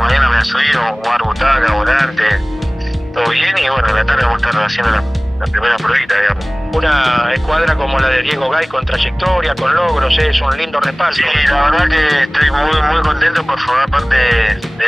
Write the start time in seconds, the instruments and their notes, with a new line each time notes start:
Already playing: sub bass C2, harp G3 A#3 C4 E4
0.10 kick, closed hi-hat
0.41 closed hi-hat
0.73 snare, closed hi-hat
1.04 closed hi-hat
1.24 sub bass C2, kick
1.30 harp F2 G3
1.35 sub bass F1, harp A3 C4, closed hi-hat
1.40 harp D#4
1.68 sub bass G#1, kick, closed hi-hat
1.87 closed hi-hat
1.99 harp F4 C5, snare, closed hi-hat
2.19 harp D#4 A4
2.31 sub bass F1, harp C4 F4, kick, open hi-hat
2.51 harp A3 D#4
2.58 harp A#2 G#3
2.62 sub bass A#1, harp C4 C#4, kick, closed hi-hat
2.67 harp F4
2.94 kick, closed hi-hat
3.25 snare, closed hi-hat
3.57 closed hi-hat
3.77 sub bass G#1, kick
3.85 harp A#2 G3 A#3 C#4, closed hi-hat
3.89 sub bass A#1, harp F4
4.21 sub bass A#1, kick, closed hi-hat
4.39 closed hi-hat
4.52 snare, closed hi-hat
4.78 harp G3 A#3
4.83 sub bass C2, harp C4 E4, open hi-hat
5.15 kick, closed hi-hat
5.46 kick, closed hi-hat
5.78 snare, closed hi-hat
6.10 closed hi-hat
6.30 sub bass C2, kick
6.36 harp F2 G3
6.40 sub bass F1, harp A3 C4, closed hi-hat
6.45 harp D#4
6.73 sub bass G#1, kick, closed hi-hat
6.92 snare, closed hi-hat
7.04 harp F4 C5, snare, closed hi-hat
7.25 harp D#4 A4
7.36 sub bass F1, harp C4 F4, kick, open hi-hat
7.57 harp A3 D#4
7.63 harp A#2 G#3
7.68 sub bass A#1, harp C4 C#4, kick, closed hi-hat
7.73 harp F4
7.99 kick, closed hi-hat
8.31 finger snap, snare, closed hi-hat
8.62 closed hi-hat
8.82 sub bass G#1, kick
8.90 harp A#2 G3 A#3 C#4, closed hi-hat
8.95 sub bass A#1, harp F4
9.26 sub bass A#1, kick, closed hi-hat
9.45 closed hi-hat
9.57 finger snap, snare, closed hi-hat
9.83 harp G3 A#3
9.89 sub bass C2, harp C4 E4, open hi-hat
10.20 kick, closed hi-hat
10.51 closed hi-hat
10.83 finger snap, snare, closed hi-hat
11.15 closed hi-hat
11.35 sub bass C2, kick
11.41 harp F2 G3
11.45 sub bass F1, harp A3 C4, closed hi-hat
11.50 harp D#4
11.79 sub bass G#1, kick, closed hi-hat
11.97 closed hi-hat
12.10 harp F4 C5, finger snap, snare, closed hi-hat
12.30 harp D#4 A4
12.41 sub bass F1, harp C4 F4, kick, open hi-hat
12.62 harp A3 D#4
12.69 harp A#2 G#3
12.73 sub bass A#1, harp C4 C#4, kick, closed hi-hat
12.78 harp F4
13.04 kick, closed hi-hat
13.36 finger snap, snare, closed hi-hat
13.67 closed hi-hat
13.88 sub bass G#1, kick
13.96 harp A#2 G3 A#3 C#4, closed hi-hat
14.00 sub bass A#1, harp F4
14.31 sub bass A#1, kick, closed hi-hat
14.50 closed hi-hat
14.62 finger snap, snare, closed hi-hat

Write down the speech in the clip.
mañana me voy a subir, a jugar butaca, volante, todo bien y bueno, a la tarde vamos a estar haciendo la, primera pruebita, digamos. Una escuadra como la de Diego Gay con trayectoria, con logros, es un lindo respaldo. Sí, la verdad que estoy muy muy contento por formar parte de,